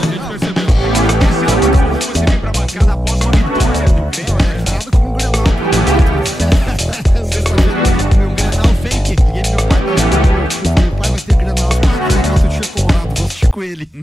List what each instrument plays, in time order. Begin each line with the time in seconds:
0.03 closed hi-hat, mid tom
0.42 snare
0.56 snare
0.68 picked electric bass A1, analog synth pad E3 A3, kick, closed hi-hat, crash, cabasa
0.95 open hi-hat, cabasa
1.09 analog synth pad E3 A3 B3 C#4 G4, cross-stick, closed hi-hat, cabasa
1.21 kick, snare, closed hi-hat, cabasa
1.48 picked electric bass A1, snare, open hi-hat, cabasa
1.62 picked electric bass C#2, closed hi-hat, cabasa
1.74 kick, closed hi-hat, cabasa
2.01 open hi-hat, cabasa
2.15 picked electric bass E2, closed hi-hat, cabasa
2.27 kick, snare, closed hi-hat, cabasa
2.42 picked electric bass G1
2.54 picked electric bass B1, open hi-hat, cabasa
2.68 closed hi-hat, cabasa
2.80 picked electric bass B1, kick, closed hi-hat, cabasa
3.07 open hi-hat, cabasa
3.21 analog synth pad D3 A3 B3 C#4 F#4, cross-stick, closed hi-hat, cabasa
3.33 kick, snare, closed hi-hat, cabasa
3.60 picked electric bass B1, kick, open hi-hat, cabasa
3.74 picked electric bass D2, closed hi-hat, cabasa
3.87 kick, closed hi-hat, cabasa
4.13 open hi-hat, cabasa
4.27 picked electric bass F#1, closed hi-hat, cabasa
4.40 kick, snare, closed hi-hat, cabasa
4.53 picked electric bass A1
4.66 picked electric bass F#1, open hi-hat, cabasa
4.81 closed hi-hat, cabasa
4.93 picked electric bass A1, kick, closed hi-hat, cabasa
5.19 open hi-hat, cabasa
5.33 analog synth pad E3 A3 B3 C#4 G4, cross-stick, closed hi-hat, cabasa
5.46 kick, snare, closed hi-hat, cabasa
5.72 picked electric bass A1, snare, open hi-hat, cabasa
5.86 picked electric bass C#2, closed hi-hat, cabasa
5.99 kick, closed hi-hat, cabasa
6.26 open hi-hat, cabasa
6.39 picked electric bass E2, closed hi-hat, cabasa
6.52 kick, snare, closed hi-hat, cabasa
6.66 picked electric bass G1
6.79 picked electric bass E1, open hi-hat, cabasa
6.93 closed hi-hat, cabasa
7.05 picked electric bass E1, kick, closed hi-hat, cabasa
7.32 open hi-hat, cabasa
7.45 analog synth pad E3 G3 B3 D4 F#4, cross-stick, closed hi-hat, cabasa
7.58 kick, snare, closed hi-hat, cabasa
7.85 picked electric bass E1, kick, open hi-hat, cabasa
7.99 picked electric bass G1, closed hi-hat, cabasa
8.11 kick, closed hi-hat, cabasa
8.38 picked electric bass G1, open hi-hat, cabasa
8.52 picked electric bass E1, closed hi-hat, cabasa
8.64 kick, snare, closed hi-hat, cabasa
8.91 picked electric bass G1, open hi-hat, cabasa
9.05 closed hi-hat, cabasa
9.18 picked electric bass A1, kick, closed hi-hat, cabasa
9.44 open hi-hat, cabasa
9.58 analog synth pad E3 A3 B3 C#4 G4, cross-stick, closed hi-hat, cabasa
9.71 kick, snare, closed hi-hat, cabasa
9.97 picked electric bass A1, snare, open hi-hat, cabasa
10.11 picked electric bass C#2, closed hi-hat, cabasa
10.24 kick, closed hi-hat, cabasa
10.50 open hi-hat, cabasa
10.64 picked electric bass E2, closed hi-hat, cabasa
10.77 kick, snare, closed hi-hat, cabasa
10.91 picked electric bass G1
11.03 picked electric bass B1, open hi-hat, cabasa
11.18 closed hi-hat, cabasa
11.30 picked electric bass B1, kick, closed hi-hat, cabasa
11.57 open hi-hat, cabasa
11.70 analog synth pad D3 A3 B3 C#4 F#4, cross-stick, closed hi-hat, cabasa
11.83 kick, snare, closed hi-hat, cabasa
12.10 picked electric bass B1, kick, open hi-hat, cabasa
12.24 picked electric bass D2, closed hi-hat, cabasa
12.36 kick, closed hi-hat, cabasa
12.63 open hi-hat, cabasa
12.77 picked electric bass F#1, closed hi-hat, cabasa
12.89 kick, snare, closed hi-hat, cabasa
13.04 picked electric bass A1
13.16 picked electric bass F#1, open hi-hat, cabasa
13.30 closed hi-hat, cabasa
13.42 picked electric bass A1, kick, closed hi-hat, cabasa